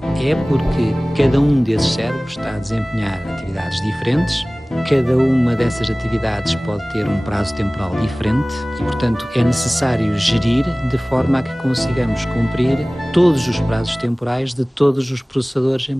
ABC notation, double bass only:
X:1
M:4/4
L:1/8
Q:1/4=102
K:Am
V:1 name="Double bass" clef=bass
A,,, E,,,3 A,,, z E,,, z | A,,,3 E,,,3 A,,, D,, | E,,3 B,,,3 E,, C,, | D,,3 D,,3 D,, z |
E,,3 B,,,3 E,, z | A,,,3 E,,,3 A,,, z |]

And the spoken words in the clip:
É porque cada um desses cérebros está a desempenhar atividades diferentes, cada uma dessas atividades pode ter um prazo temporal diferente e, portanto, é necessário gerir de forma a que consigamos cumprir todos os prazos temporais de todos os processadores em